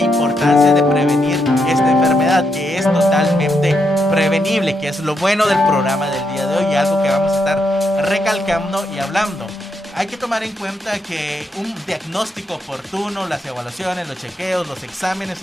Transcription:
Already playing: guzheng G3, bass clarinet A#3, hammered dulcimer D4 F4 G4 A#4
0.41 guzheng D3, bass clarinet D4
0.83 bass clarinet D4
0.88 bass clarinet C4
1.03 bass clarinet D4
1.41 bass clarinet D4
1.46 guzheng C3, bass clarinet C4
1.77 guzheng G3
2.78 guzheng G3
2.85 bass clarinet F3 G3
2.97 bass clarinet G3
3.26 bass clarinet F3
3.40 bass clarinet D3
3.70 guzheng G3, bass clarinet G3
5.44 guzheng G3
5.49 guzheng D4
5.54 bass clarinet G3, guzheng G4

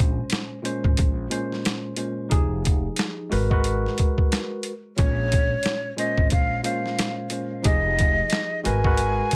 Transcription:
Already playing: upright bass A#1, tine electric piano A#2 G#3 C#4 C5
0.00 kick
0.30 snare, closed hi-hat
0.63 tine electric piano A#2 G#3 C#4 C5, closed hi-hat
0.84 upright bass G#1, kick
0.97 upright bass A#1, kick, closed hi-hat
1.29 tine electric piano A#2 G#3 C#4 C5, closed hi-hat
1.52 snare
1.65 snare, closed hi-hat
1.96 tine electric piano A#2 G#3 C#4 C5, closed hi-hat
2.29 upright bass F1, tine electric piano F3 D#4 G4 G#4, kick, closed hi-hat
2.65 kick, closed hi-hat
2.96 snare, closed hi-hat
3.30 upright bass G#1, tine electric piano G#3 F#4 A#4 B4, open hi-hat
3.50 tine electric piano G#3 F#4 A#4 B4, kick
3.64 closed hi-hat
3.86 snare
3.98 kick, closed hi-hat
4.18 kick
4.32 snare, closed hi-hat
4.63 closed hi-hat
4.96 upright bass A#1, tine electric piano A#2 G#3 C#4 C#5, flute C#5, kick, closed hi-hat
5.32 kick, closed hi-hat
5.63 snare, closed hi-hat
5.96 tine electric piano A#2 G#3 C#4 C5, flute D#5, closed hi-hat
6.18 upright bass G#1, kick
6.30 upright bass A#1, flute F5, kick, closed hi-hat
6.63 tine electric piano A#2 G#3 C#4 C5, flute F5, closed hi-hat
6.86 snare
6.99 snare, closed hi-hat
7.30 tine electric piano A#2 G#3 C#4 C5, closed hi-hat
7.62 upright bass F1, tine electric piano F3 D#4 G4 G#4, flute D#5, kick, closed hi-hat
7.99 kick, closed hi-hat
8.30 snare, closed hi-hat
8.63 upright bass G#1, tine electric piano G#3 F#4 A#4 B4, flute G#5, closed hi-hat
8.84 tine electric piano G#3 F#4 A#4 B4, kick
8.97 closed hi-hat
9.31 closed hi-hat

